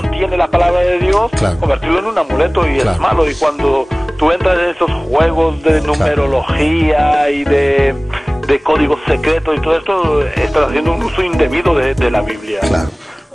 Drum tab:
CC |----------------|----------------|----------------|----------------|
HH |----------------|----------------|----------------|----------------|
SH |----------------|----------------|----------------|----------------|
SD |----r-------r---|----r----r-rr---|----r-------r---|----r-r--r-rr--r|
BD |o--o--o-o-o-----|o--o----o--o--o-|o--o--o-o-o-----|o--o----o--o--o-|

CC |x---------------|
HH |--x---x---x---x-|
SH |xxxxxxxxxxxxxxxx|
SD |----r-------r---|
BD |o--o--o-o-o-----|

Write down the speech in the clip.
contiene la palabra de Dios, Claro. convertirlo en un amuleto y Claro. es malo. Y cuando tú entras en esos juegos de numerología y de, de códigos secretos y todo esto, estás haciendo un uso indebido de, de la Biblia. Claro,